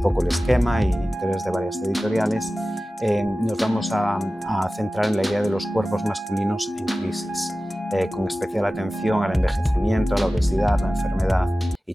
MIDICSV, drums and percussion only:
0, 0, Header, 1, 2, 480
1, 0, Start_track
1, 0, Key_signature, -4, "minor"
1, 0, Tempo, 410959
1, 1318, Time_signature, 4, 2, 24, 8
1, 13728, End_track
2, 0, Start_track
2, 0, Title_t, "Drums"
2, 237, Note_on_c, 9, 42, 83
2, 354, Note_off_c, 9, 42, 0
2, 357, Note_on_c, 9, 38, 114
2, 365, Note_on_c, 9, 39, 91
2, 473, Note_off_c, 9, 38, 0
2, 482, Note_off_c, 9, 39, 0
2, 597, Note_on_c, 9, 36, 100
2, 714, Note_off_c, 9, 36, 0
2, 717, Note_on_c, 9, 42, 78
2, 834, Note_off_c, 9, 42, 0
2, 957, Note_on_c, 9, 36, 86
2, 1074, Note_off_c, 9, 36, 0
2, 1077, Note_on_c, 9, 42, 68
2, 1194, Note_off_c, 9, 42, 0
2, 1317, Note_on_c, 9, 42, 75
2, 1434, Note_off_c, 9, 42, 0
2, 1557, Note_on_c, 9, 42, 80
2, 1673, Note_off_c, 9, 42, 0
2, 1677, Note_on_c, 9, 42, 39
2, 1793, Note_off_c, 9, 42, 0
2, 1797, Note_on_c, 9, 42, 69
2, 1913, Note_off_c, 9, 42, 0
2, 2156, Note_on_c, 9, 42, 82
2, 2273, Note_off_c, 9, 42, 0
2, 2276, Note_on_c, 9, 38, 117
2, 2279, Note_on_c, 9, 42, 79
2, 2285, Note_on_c, 9, 39, 92
2, 2393, Note_off_c, 9, 38, 0
2, 2395, Note_off_c, 9, 42, 0
2, 2402, Note_off_c, 9, 39, 0
2, 2517, Note_on_c, 9, 42, 63
2, 2577, Note_off_c, 9, 42, 0
2, 2577, Note_on_c, 9, 42, 64
2, 2637, Note_off_c, 9, 42, 0
2, 2637, Note_on_c, 9, 42, 64
2, 2697, Note_off_c, 9, 42, 0
2, 2697, Note_on_c, 9, 42, 67
2, 2813, Note_off_c, 9, 42, 0
2, 2996, Note_on_c, 9, 46, 52
2, 3113, Note_off_c, 9, 46, 0
2, 3238, Note_on_c, 9, 42, 73
2, 3355, Note_off_c, 9, 42, 0
2, 3477, Note_on_c, 9, 42, 75
2, 3594, Note_off_c, 9, 42, 0
2, 3596, Note_on_c, 9, 42, 64
2, 3713, Note_off_c, 9, 42, 0
2, 4077, Note_on_c, 9, 42, 81
2, 4193, Note_off_c, 9, 42, 0
2, 4196, Note_on_c, 9, 38, 110
2, 4205, Note_on_c, 9, 39, 92
2, 4313, Note_off_c, 9, 38, 0
2, 4322, Note_off_c, 9, 39, 0
2, 4558, Note_on_c, 9, 42, 82
2, 4674, Note_off_c, 9, 42, 0
2, 4917, Note_on_c, 9, 42, 69
2, 5033, Note_off_c, 9, 42, 0
2, 5158, Note_on_c, 9, 42, 75
2, 5274, Note_off_c, 9, 42, 0
2, 5397, Note_on_c, 9, 42, 78
2, 5514, Note_off_c, 9, 42, 0
2, 5517, Note_on_c, 9, 42, 66
2, 5633, Note_off_c, 9, 42, 0
2, 5878, Note_on_c, 9, 38, 67
2, 5995, Note_off_c, 9, 38, 0
2, 5997, Note_on_c, 9, 42, 80
2, 6113, Note_off_c, 9, 42, 0
2, 6117, Note_on_c, 9, 38, 113
2, 6120, Note_on_c, 9, 42, 78
2, 6126, Note_on_c, 9, 39, 91
2, 6234, Note_off_c, 9, 38, 0
2, 6236, Note_off_c, 9, 42, 0
2, 6242, Note_off_c, 9, 39, 0
2, 6358, Note_on_c, 9, 42, 75
2, 6475, Note_off_c, 9, 42, 0
2, 6838, Note_on_c, 9, 46, 52
2, 6955, Note_off_c, 9, 46, 0
2, 7078, Note_on_c, 9, 42, 72
2, 7195, Note_off_c, 9, 42, 0
2, 7318, Note_on_c, 9, 42, 79
2, 7435, Note_off_c, 9, 42, 0
2, 7437, Note_on_c, 9, 42, 68
2, 7554, Note_off_c, 9, 42, 0
2, 7918, Note_on_c, 9, 42, 82
2, 8035, Note_off_c, 9, 42, 0
2, 8039, Note_on_c, 9, 38, 112
2, 8047, Note_on_c, 9, 39, 89
2, 8155, Note_off_c, 9, 38, 0
2, 8164, Note_off_c, 9, 39, 0
2, 8399, Note_on_c, 9, 42, 82
2, 8516, Note_off_c, 9, 42, 0
2, 8758, Note_on_c, 9, 42, 71
2, 8875, Note_off_c, 9, 42, 0
2, 8999, Note_on_c, 9, 42, 75
2, 9116, Note_off_c, 9, 42, 0
2, 9238, Note_on_c, 9, 42, 78
2, 9355, Note_off_c, 9, 42, 0
2, 9358, Note_on_c, 9, 42, 42
2, 9475, Note_off_c, 9, 42, 0
2, 9478, Note_on_c, 9, 42, 70
2, 9595, Note_off_c, 9, 42, 0
2, 9837, Note_on_c, 9, 42, 80
2, 9954, Note_off_c, 9, 42, 0
2, 10918, Note_on_c, 9, 36, 123
2, 10918, Note_on_c, 9, 42, 73
2, 11034, Note_off_c, 9, 36, 0
2, 11035, Note_off_c, 9, 42, 0
2, 11157, Note_on_c, 9, 42, 76
2, 11274, Note_off_c, 9, 42, 0
2, 11277, Note_on_c, 9, 42, 66
2, 11278, Note_on_c, 9, 36, 100
2, 11393, Note_off_c, 9, 42, 0
2, 11394, Note_off_c, 9, 36, 0
2, 11757, Note_on_c, 9, 42, 81
2, 11874, Note_off_c, 9, 42, 0
2, 11877, Note_on_c, 9, 38, 113
2, 11885, Note_on_c, 9, 39, 91
2, 11994, Note_off_c, 9, 38, 0
2, 12002, Note_off_c, 9, 39, 0
2, 12117, Note_on_c, 9, 36, 105
2, 12234, Note_off_c, 9, 36, 0
2, 12237, Note_on_c, 9, 42, 79
2, 12354, Note_off_c, 9, 42, 0
2, 12477, Note_on_c, 9, 36, 84
2, 12594, Note_off_c, 9, 36, 0
2, 12596, Note_on_c, 9, 42, 74
2, 12713, Note_off_c, 9, 42, 0
2, 12837, Note_on_c, 9, 42, 74
2, 12954, Note_off_c, 9, 42, 0
2, 13077, Note_on_c, 9, 42, 76
2, 13194, Note_off_c, 9, 42, 0
2, 13197, Note_on_c, 9, 36, 97
2, 13197, Note_on_c, 9, 42, 66
2, 13314, Note_off_c, 9, 36, 0
2, 13314, Note_off_c, 9, 42, 0
2, 13558, Note_on_c, 9, 38, 65
2, 13675, Note_off_c, 9, 38, 0
2, 13677, Note_on_c, 9, 42, 81
2, 13728, Note_off_c, 9, 42, 0
2, 13728, End_track
0, 0, End_of_file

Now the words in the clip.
poco el esquema y interés de varias editoriales, eh, nos vamos a, centrar en la idea de los cuerpos masculinos en crisis, eh, con especial atención al envejecimiento, la obesidad, la enfermedad y